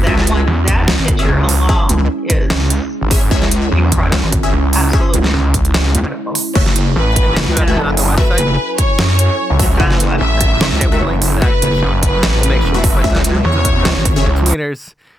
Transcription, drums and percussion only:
0.07 kick
0.18 snare
0.27 closed hi-hat
0.68 kick, closed hi-hat
0.88 snare
1.08 kick, closed hi-hat
1.49 open hi-hat
1.69 kick
1.89 closed hi-hat
2.30 kick, closed hi-hat
2.50 snare
2.70 closed hi-hat
3.11 kick, open hi-hat
3.31 kick
3.42 snare
3.51 closed hi-hat
3.92 kick, closed hi-hat
4.12 snare
4.32 kick, closed hi-hat
4.73 open hi-hat
4.93 kick
5.14 closed hi-hat
5.24 snare
5.54 kick, closed hi-hat
5.65 closed hi-hat
5.74 snare
5.95 closed hi-hat
6.35 open hi-hat
6.55 kick, crash
6.66 snare
6.76 closed hi-hat
7.16 kick, closed hi-hat
7.37 snare
7.57 kick, closed hi-hat
7.97 open hi-hat
8.18 kick
8.38 closed hi-hat
8.78 kick, closed hi-hat
8.99 snare
9.19 closed hi-hat
9.59 kick, open hi-hat
9.80 kick
9.91 snare
10.00 closed hi-hat
10.41 kick, closed hi-hat
10.61 snare
10.81 kick, closed hi-hat
11.22 open hi-hat
11.42 kick
11.62 closed hi-hat
12.03 kick, closed hi-hat
12.23 snare
12.43 closed hi-hat
12.84 kick, open hi-hat
13.04 kick
13.15 snare
13.24 closed hi-hat
13.65 kick, closed hi-hat
13.85 snare
14.05 kick, closed hi-hat
14.46 open hi-hat

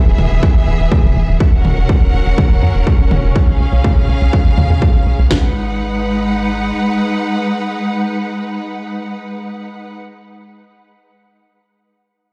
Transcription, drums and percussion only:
0.18 mid tom
0.43 kick
0.92 kick, mid tom
1.40 kick
1.65 mid tom
1.89 kick
2.38 kick, mid tom
2.87 kick
3.11 mid tom
3.36 kick
3.84 kick, mid tom
4.33 kick
4.58 mid tom
4.82 kick
5.31 kick, snare

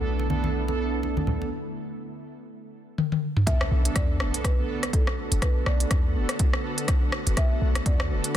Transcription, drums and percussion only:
0.19 muted conga
0.30 high conga
0.44 high conga
0.68 muted conga
1.03 muted conga
1.17 high conga
1.27 low conga
1.42 muted conga
2.98 high tom
3.12 high tom
3.37 mid tom
3.47 kick, closed hi-hat
3.61 cross-stick
3.85 closed hi-hat
3.96 kick, cross-stick, closed hi-hat
4.20 cross-stick
4.34 closed hi-hat
4.44 kick, cross-stick, closed hi-hat
4.83 cross-stick, closed hi-hat
4.93 kick, closed hi-hat
5.07 cross-stick
5.32 closed hi-hat
5.42 kick, cross-stick, closed hi-hat
5.66 cross-stick
5.80 closed hi-hat
5.91 kick, cross-stick, closed hi-hat
6.29 cross-stick, closed hi-hat
6.39 kick, closed hi-hat
6.53 cross-stick
6.78 closed hi-hat
6.88 kick, cross-stick, closed hi-hat
7.12 cross-stick
7.27 closed hi-hat
7.37 kick, cross-stick, closed hi-hat
7.75 cross-stick, closed hi-hat
7.86 kick, closed hi-hat
8.00 cross-stick
8.24 closed hi-hat

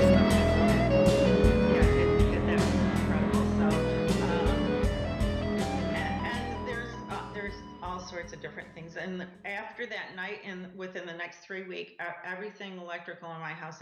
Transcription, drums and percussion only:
0.30 closed hi-hat
0.68 closed hi-hat
1.06 snare, closed hi-hat
1.44 kick, closed hi-hat
1.82 kick, closed hi-hat
2.19 kick, closed hi-hat
2.58 snare, closed hi-hat
2.96 closed hi-hat
3.33 closed hi-hat
3.70 closed hi-hat
4.08 snare, closed hi-hat
4.46 kick, closed hi-hat
4.83 kick, closed hi-hat
5.20 kick, closed hi-hat
5.58 snare, closed hi-hat
5.96 closed hi-hat
6.34 closed hi-hat
6.73 closed hi-hat
7.10 snare, closed hi-hat
7.47 kick, closed hi-hat
7.85 kick, closed hi-hat
8.23 kick, closed hi-hat
8.60 snare, closed hi-hat
8.98 closed hi-hat
9.34 closed hi-hat
9.72 closed hi-hat
10.11 snare
10.29 high tom
10.48 mid tom
10.67 floor tom

